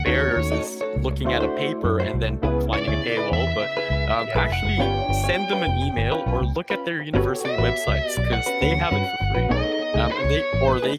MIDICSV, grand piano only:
0, 0, Header, 1, 2, 480
1, 0, Start_track
1, 0, Tempo, 588813
1, 60, Time_signature, 4, 2, 24, 8
1, 8915, End_track
2, 0, Start_track
2, 0, Title_t, "Grand piano"
2, 0, Program_c, 0, 0
2, 0, Control_c, 0, 64, 127
2, 44, Note_on_c, 0, 57, 52
2, 49, Note_on_c, 0, 61, 53
2, 56, Note_on_c, 0, 63, 53
2, 61, Note_on_c, 0, 66, 51
2, 64, Note_on_c, 0, 73, 60
2, 69, Control_c, 0, 64, 0
2, 215, Control_c, 0, 64, 127
2, 994, Note_off_c, 0, 57, 0
2, 997, Note_off_c, 0, 61, 0
2, 1000, Note_off_c, 0, 63, 0
2, 1003, Note_off_c, 0, 66, 0
2, 1004, Note_off_c, 0, 73, 0
2, 1013, Note_on_c, 0, 57, 78
2, 1015, Note_on_c, 0, 62, 69
2, 1022, Note_on_c, 0, 64, 67
2, 1027, Note_on_c, 0, 66, 58
2, 1031, Control_c, 0, 64, 0
2, 1031, Note_on_c, 0, 72, 77
2, 1177, Control_c, 0, 64, 127
2, 1959, Note_off_c, 0, 57, 0
2, 1960, Note_off_c, 0, 62, 0
2, 1963, Note_off_c, 0, 64, 0
2, 1966, Note_off_c, 0, 66, 0
2, 1968, Note_off_c, 0, 72, 0
2, 1973, Note_on_c, 0, 59, 74
2, 1979, Note_on_c, 0, 49, 65
2, 1984, Note_on_c, 0, 64, 70
2, 1987, Note_on_c, 0, 68, 63
2, 1994, Control_c, 0, 64, 0
2, 1994, Note_on_c, 0, 71, 69
2, 2159, Control_c, 0, 64, 127
2, 3866, Note_off_c, 0, 59, 0
2, 3870, Note_off_c, 0, 49, 0
2, 3872, Note_off_c, 0, 64, 0
2, 3873, Note_off_c, 0, 68, 0
2, 3877, Note_off_c, 0, 71, 0
2, 3887, Note_on_c, 0, 59, 60
2, 3892, Note_on_c, 0, 62, 57
2, 3898, Note_on_c, 0, 65, 50
2, 3902, Note_on_c, 0, 67, 53
2, 3908, Note_on_c, 0, 73, 70
2, 3914, Control_c, 0, 64, 0
2, 4045, Control_c, 0, 64, 127
2, 5783, Note_off_c, 0, 59, 0
2, 5786, Note_off_c, 0, 62, 0
2, 5789, Note_off_c, 0, 65, 0
2, 5791, Note_off_c, 0, 67, 0
2, 5794, Note_off_c, 0, 73, 0
2, 5814, Note_on_c, 0, 59, 72
2, 5818, Note_on_c, 0, 66, 72
2, 5825, Note_on_c, 0, 67, 61
2, 5829, Note_on_c, 0, 69, 68
2, 5833, Note_on_c, 0, 73, 80
2, 5837, Control_c, 0, 64, 0
2, 5976, Control_c, 0, 64, 127
2, 7706, Note_off_c, 0, 59, 0
2, 7709, Note_off_c, 0, 66, 0
2, 7712, Note_off_c, 0, 67, 0
2, 7714, Note_off_c, 0, 69, 0
2, 7716, Note_off_c, 0, 73, 0
2, 7731, Note_on_c, 0, 59, 54
2, 7736, Note_on_c, 0, 63, 55
2, 7741, Note_on_c, 0, 68, 49
2, 7744, Note_on_c, 0, 69, 55
2, 7750, Note_on_c, 0, 73, 63
2, 7753, Control_c, 0, 64, 0
2, 7905, Control_c, 0, 64, 127
2, 8915, Note_off_c, 0, 59, 0
2, 8915, Note_off_c, 0, 63, 0
2, 8915, Note_off_c, 0, 68, 0
2, 8915, Note_off_c, 0, 69, 0
2, 8915, Note_off_c, 0, 73, 0
2, 8915, End_track
0, 0, End_of_file